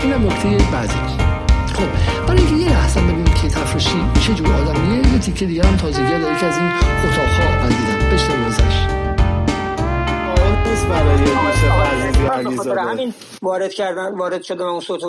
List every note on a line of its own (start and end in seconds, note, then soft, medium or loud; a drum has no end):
0.00 0.20 A#3 medium
0.00 0.20 C4 medium
0.00 0.19 C4 soft
0.00 0.20 D#4 medium
0.00 0.18 D#4 soft
0.00 0.18 A#4 soft
0.00 0.20 A#4 medium
0.00 muted upright bass stroke soft
0.00 closed hi-hat medium
0.15 0.27 F1 medium
0.28 0.48 G3 medium
0.28 0.69 A#3 medium
0.28 0.69 C4 medium
0.28 0.48 C4 medium
0.28 0.69 D#4 medium
0.28 0.48 D#4 medium
0.28 0.69 G4 medium
0.28 0.48 A#4 medium
0.28 muted upright bass stroke soft
0.28 closed hi-hat medium
0.44 0.69 A#1 medium
0.59 0.78 G3 medium
0.59 0.78 C4 medium
0.59 0.78 D#4 medium
0.59 0.77 A#4 medium
0.59 kick medium
0.59 snare loud
0.59 closed hi-hat medium
0.88 1.20 C2 medium
0.88 1.07 G3 medium
0.88 1.09 A#3 medium
0.88 1.09 C4 medium
0.88 1.07 C4 medium
0.88 1.09 D#4 medium
0.88 1.07 D#4 medium
0.88 1.09 G4 medium
0.88 1.07 A#4 medium
0.88 closed hi-hat medium
1.19 1.31 F1 medium
1.19 1.59 A#3 medium
1.19 1.59 C4 medium
1.19 1.37 C4 soft
1.19 1.59 D#4 medium
1.19 1.37 D#4 soft
1.19 1.59 A4 medium
1.19 1.37 A#4 medium
1.19 closed hi-hat medium
1.34 muted upright bass stroke soft
1.49 1.73 F1 medium
1.49 1.66 G3 medium
1.49 1.67 C4 medium
1.49 1.67 D#4 medium
1.49 1.67 A#4 medium
1.49 kick loud
1.49 closed hi-hat medium
1.77 1.98 A#3 medium
1.77 1.98 C4 medium
1.77 1.97 C4 soft
1.77 1.98 D#4 medium
1.77 1.96 D#4 soft
1.77 1.98 A4 medium
1.77 1.96 A#4 medium
1.77 muted upright bass stroke soft
1.77 closed hi-hat medium
1.94 2.06 F1 medium
2.07 2.25 G3 medium
2.07 2.48 A#3 medium
2.07 2.47 C4 medium
2.07 2.26 C4 medium
2.07 2.47 D#4 medium
2.07 2.26 D#4 medium
2.07 2.48 A#4 medium
2.07 2.26 A#4 medium
2.07 muted upright bass stroke soft
2.07 closed hi-hat medium
2.24 2.47 A#1 medium
2.37 2.55 G3 medium
2.37 2.55 C4 medium
2.37 2.55 D#4 medium
2.37 2.55 A#4 medium
2.37 kick medium
2.37 snare loud
2.37 closed hi-hat medium
2.67 2.99 C2 medium
2.67 2.85 G3 medium
2.67 2.87 A#3 medium
2.67 2.87 C4 medium
2.67 2.85 C4 medium
2.67 2.87 D#4 medium
2.67 2.85 D#4 medium
2.67 2.87 F4 medium
2.67 2.85 A#4 medium
2.67 closed hi-hat medium
2.96 3.09 F1 medium
2.96 3.36 A#3 medium
2.96 3.37 C4 medium
2.96 3.15 C4 soft
2.96 3.37 D#4 medium
2.96 3.15 D#4 medium
2.96 3.37 A4 medium
2.96 3.14 A#4 medium
2.96 closed hi-hat medium
3.12 muted upright bass stroke soft
3.26 3.51 F1 medium
3.26 3.44 G3 medium
3.26 3.44 C4 medium
3.26 3.44 D#4 medium
3.26 3.44 A#4 medium
3.26 kick medium
3.26 closed hi-hat medium
3.56 3.76 A#3 medium
3.56 3.76 C4 medium
3.56 3.74 C4 soft
3.56 3.74 D#4 medium
3.56 3.76 D#4 medium
3.56 3.76 G4 medium
3.56 3.73 A#4 medium
3.56 muted upright bass stroke soft
3.56 closed hi-hat medium
3.72 3.83 F1 medium
3.85 4.03 G3 medium
3.85 4.25 A#3 medium
3.85 4.26 C4 medium
3.85 4.03 C4 medium
3.85 4.26 D#4 medium
3.85 4.04 D#4 medium
3.85 4.26 G4 medium
3.85 4.04 A#4 medium
3.85 muted upright bass stroke soft
3.85 closed hi-hat medium
4.02 4.25 A#1 medium
4.15 4.33 G3 medium
4.15 4.33 C4 medium
4.15 4.33 D#4 medium
4.15 4.33 A#4 medium
4.15 kick medium
4.15 snare loud
4.15 closed hi-hat medium
4.44 4.77 C2 medium
4.44 4.62 G3 medium
4.44 4.65 A#3 medium
4.44 4.65 C4 medium
4.44 4.63 C4 medium
4.44 4.65 D#4 medium
4.44 4.63 D#4 medium
4.44 4.65 A#4 medium
4.44 4.63 A#4 medium
4.44 closed hi-hat medium
4.74 4.87 F1 medium
4.74 5.04 A#3 medium
4.74 5.02 C4 medium
4.74 4.92 C4 soft
4.74 4.92 D#4 medium
4.74 5.02 D#4 medium
4.74 5.04 A4 medium
4.74 4.92 A#4 medium
4.74 closed hi-hat medium
4.90 muted upright bass stroke soft
5.04 5.15 F2 medium
5.04 5.13 C4 medium
5.04 5.13 D#4 medium
5.04 5.13 F4 medium
5.04 kick medium
5.04 snare medium
5.63 5.74 F2 medium
5.63 5.73 C4 medium
5.63 5.73 D#4 loud
5.63 5.73 D#4 medium
5.63 5.73 F4 medium
5.63 kick medium
5.63 snare medium
5.94 6.25 G4 medium
6.24 6.85 F4 medium
6.81 7.05 F1 medium
6.81 6.99 G3 medium
6.81 7.05 A3 medium
6.81 7.05 D4 medium
6.81 6.99 D4 medium
6.81 7.05 D#4 medium
6.81 7.00 D#4 medium
6.81 7.05 G4 medium
6.81 7.00 A4 medium
6.81 7.71 A4 loud
6.81 kick medium
6.81 closed hi-hat medium
7.10 7.23 C2 medium
7.10 7.31 A3 medium
7.10 7.31 D4 medium
7.10 7.31 D#4 medium
7.10 7.31 F4 medium
7.10 closed hi-hat medium
7.25 7.37 F2 medium
7.40 7.65 F1 medium
7.40 7.58 G3 soft
7.40 7.80 A3 medium
7.40 7.80 D4 medium
7.40 7.59 D4 soft
7.40 7.80 D#4 medium
7.40 7.59 D#4 medium
7.40 7.80 G4 medium
7.40 7.59 A4 soft
7.40 closed hi-hat medium
7.70 7.88 G3 soft
7.70 7.88 D4 soft
7.70 7.88 D#4 medium
7.70 7.88 A4 medium
7.70 8.61 A4 medium
7.70 snare loud
7.70 closed hi-hat medium
7.99 8.24 C2 medium
7.99 8.20 A3 medium
7.99 8.20 D4 medium
7.99 8.20 D#4 medium
7.99 8.20 G4 medium
7.99 closed hi-hat medium
8.29 8.69 A3 medium
8.29 8.69 D4 soft
8.29 8.48 D4 soft
8.29 8.69 D#4 medium
8.29 8.48 D#4 soft
8.29 8.69 G4 medium
8.29 8.47 A4 soft
8.29 closed hi-hat medium
8.59 8.83 F1 medium
8.59 8.77 G3 medium
8.59 8.77 D4 medium
8.59 8.77 D#4 medium
8.59 9.18 G4 medium
8.59 8.77 A4 medium
8.59 kick medium
8.59 closed hi-hat medium
8.88 9.01 C2 medium
8.88 9.09 A3 medium
8.88 9.09 D4 medium
8.88 9.09 D#4 medium
8.88 9.09 G4 medium
8.88 closed hi-hat medium
9.05 9.16 F2 medium
9.18 9.43 F1 loud
9.18 9.36 G3 medium
9.18 9.58 A3 medium
9.18 9.58 D4 medium
9.18 9.36 D4 soft
9.18 9.58 D#4 medium
9.18 9.36 D#4 soft
9.18 9.58 F4 medium
9.18 9.37 A4 medium
9.18 kick medium
9.18 closed hi-hat medium
9.48 9.66 G3 soft
9.48 9.66 D4 soft
9.48 9.66 D#4 medium
9.48 9.75 G4 medium
9.48 9.66 A4 medium
9.48 snare loud
9.48 closed hi-hat medium
9.77 10.02 C2 medium
9.77 9.98 A3 medium
9.77 9.97 D4 medium
9.77 9.98 D#4 medium
9.77 10.39 F4 medium
9.77 9.98 G4 medium
9.77 closed hi-hat medium
10.07 10.36 A3 medium
10.07 10.36 D4 medium
10.07 10.25 D4 soft
10.07 10.34 D#4 medium
10.07 10.25 D#4 soft
10.07 10.37 G4 medium
10.07 10.25 A4 soft
10.07 closed hi-hat medium
10.36 10.61 F1 medium
10.36 10.54 G#3 medium
10.36 10.60 C4 medium
10.36 10.54 C4 medium
10.36 10.60 D#4 medium
10.36 10.60 F4 medium
10.36 10.54 F4 medium
10.36 10.60 G#4 medium
10.36 10.55 G#4 medium
10.36 10.92 G#4 medium
10.36 kick loud
10.36 closed hi-hat medium
10.65 10.79 G#1 medium
10.65 10.86 C4 medium
10.65 10.86 D#4 medium
10.65 10.86 F4 medium
10.65 10.86 G4 medium
10.65 closed hi-hat medium
10.81 10.93 F2 medium
10.90 11.35 D#4 medium
10.90 11.35 F4 medium
10.90 11.35 G4 medium
10.90 11.00 A#4 medium
10.95 11.20 F1 loud
10.95 11.13 G#3 soft
10.95 11.35 C4 medium
10.95 11.14 C4 medium
10.95 11.14 F4 medium
10.95 11.14 G#4 medium
10.95 closed hi-hat soft
10.99 11.10 G#4 medium
11.08 11.19 G4 medium
11.18 11.26 G#4 medium
11.25 11.44 G#3 soft
11.25 11.43 C4 medium
11.25 11.43 F4 medium
11.25 11.43 G#4 medium
11.25 12.11 C5 loud
11.25 snare loud
11.25 closed hi-hat medium
11.54 11.79 G#1 medium
11.54 11.74 C4 medium
11.54 11.74 D#4 medium
11.54 11.75 F4 medium
11.54 11.75 A#4 medium
11.54 closed hi-hat soft
11.83 12.12 C4 medium
11.83 12.03 C4 soft
11.83 12.14 D#4 medium
11.83 12.13 F4 soft
11.83 12.03 F4 soft
11.83 12.03 G#4 soft
11.83 12.14 A#4 medium
11.83 closed hi-hat medium
12.14 12.28 A#1 medium
12.14 12.28 F3 medium
12.14 12.28 C4 medium
12.14 12.28 D4 medium
12.14 12.28 F4 medium
12.14 12.28 G4 medium
12.14 12.28 A#4 medium
12.14 kick loud
12.14 closed hi-hat medium